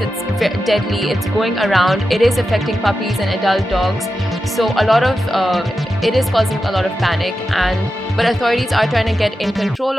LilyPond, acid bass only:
\new Staff \with { instrumentName = "Acid bass" } { \clef bass \time 4/4 \key g \dorian \tempo 4 = 123 g16 r16 g,16 f16 g,16 r16 bes,16 g,16 d16 g,16 g,16 r8 g16 bes,16 d16 | g,16 f16 g,16 g,16 g,16 d16 g,16 g,16 r16 bes,16 g,16 r8 g,16 g,,16 g,16 | g16 r16 g,16 f16 g,16 r16 bes,16 g,16 d16 g,16 g,16 r8 g16 bes,16 d16 | g,16 f16 g,16 g,16 g,16 d16 g,16 g,16 r16 bes,16 g,16 r8 g,16 g,,16 g,16 |
g16 r16 g,16 f16 g,16 r16 bes,16 g,16 d16 g,16 f,16 bes,16 r16 g16 g16 g,16 | }